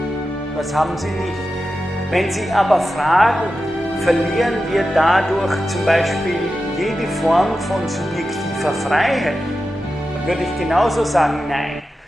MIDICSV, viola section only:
0, 0, Header, 1, 2, 480
1, 0, Start_track
1, 0, Tempo, 733496
1, 660, Time_signature, 3, 2, 24, 8
1, 4485, Tempo, 745342
1, 7675, End_track
2, 0, Start_track
2, 0, Title_t, "Viola section"
2, 0, Program_c, 0, 48
2, 0, Note_on_c, 0, 66, 112
2, 167, Note_off_c, 0, 66, 0
2, 168, Note_on_c, 0, 62, 106
2, 660, Note_on_c, 0, 70, 110
2, 661, Note_off_c, 0, 62, 0
2, 1361, Note_off_c, 0, 70, 0
2, 1376, Note_on_c, 0, 67, 107
2, 1615, Note_off_c, 0, 67, 0
2, 1616, Note_on_c, 0, 66, 100
2, 2087, Note_on_c, 0, 64, 124
2, 2091, Note_off_c, 0, 66, 0
2, 2321, Note_off_c, 0, 64, 0
2, 2326, Note_on_c, 0, 67, 127
2, 3037, Note_on_c, 0, 64, 127
2, 3045, Note_off_c, 0, 67, 0
2, 3522, Note_off_c, 0, 64, 0
2, 3522, Note_on_c, 0, 67, 127
2, 4228, Note_off_c, 0, 67, 0
2, 4240, Note_on_c, 0, 66, 127
2, 4478, Note_on_c, 0, 64, 127
2, 4482, Note_off_c, 0, 66, 0
2, 4963, Note_off_c, 0, 64, 0
2, 4966, Note_on_c, 0, 62, 121
2, 5207, Note_off_c, 0, 62, 0
2, 5212, Note_on_c, 0, 67, 118
2, 5920, Note_on_c, 0, 62, 120
2, 5926, Note_off_c, 0, 67, 0
2, 6395, Note_on_c, 0, 66, 121
2, 6396, Note_off_c, 0, 62, 0
2, 7097, Note_off_c, 0, 66, 0
2, 7115, Note_on_c, 0, 64, 96
2, 7355, Note_on_c, 0, 62, 98
2, 7357, Note_off_c, 0, 64, 0
2, 7675, Note_off_c, 0, 62, 0
2, 7675, End_track
0, 0, End_of_file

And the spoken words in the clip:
Das haben sie nicht. Wenn Sie aber fragen, verlieren wir dadurch zum Beispiel jede Form von subjektiver Freiheit, dann würde ich genauso sagen, nein.